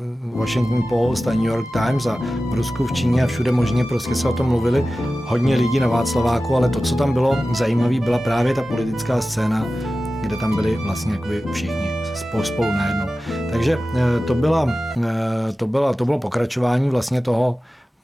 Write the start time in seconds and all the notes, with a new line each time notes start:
0.32 A1 A2 C3 A3 B3 C6
0.36 E4
0.81 A5
1.04 E1 E2 C3 A3 B3 E4
1.27 A1 A2 D3 E3 A3 E4 C6
1.74 A1 A2 D3 E3 A3 E4
1.97 A1
2.03 G#1
2.10 A1
2.15 A#1 D3
2.20 B1 B2 F3 B3 F4 B5
2.89 F1 F2 D3 F3 B3 F4
3.13 E2 D3 E3 G#3 B3 E4 D6
3.59 B1 B2 D3 G#3 B3 E4 D6
4.04 E2 C3 E3 A3 B3 C6
4.08 E4
4.46 A#5
4.52 B5
4.74 E2 C3 E3 A3 B3 E4 A5
4.98 D2 D3 F3 A3 D4 A4 D6
5.44 A1 A2 F3 A3 D4 A4 C6
5.66 D2
5.72 C#2
5.79 D2
5.84 D#2
5.88 E2 E3 A3 B3 A4 B5
6.36 A5
6.58 B1 B2 E3 A3 B3 A4
6.82 E2 E3 G#3 B3 G#4 G#5
7.28 B1 B2 E3 G#3 B3 G#4 F5 B5
7.54 E5
7.74 A1 A2 C3 A3 B3 D5
7.79 E4
8.02 D5
8.46 C5
8.68 A1 A2 D3 E3 A3 D5
8.72 E4
8.93 B4
9.17 A4
9.38 C5
9.59 B1 B2 D3 F3 B3 B4
9.63 F4
9.84 A4
10.30 D6
10.51 E2 D3 E3 G#3 B3 E4 B5
10.76 D6
11.23 B4
11.42 E2 C3 E3 A3 B3 E4 C5
11.68 D5
12.15 E5
12.34 D2 D3 F3 A3 D4 A4 D5
12.61 F5
13.07 D5
13.26 E2 E3 A3 B3
13.30 A4 E5
13.53 C5
13.75 B4
14.18 E2 E3 G#3 B3
14.22 G#4
14.67 F5
14.90 E5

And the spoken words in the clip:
Washington Post a New York Times a v Rusku, v Číně a všude možně prostě se o tom mluvili, hodně lidí na Václaváku, ale to, co tam bylo zajímavé, byla právě ta politická scéna, kde tam byli vlastně jakoby všichni spolu najednou. Takže eh, to, byla, eh, to, byla, to bylo pokračování vlastně toho,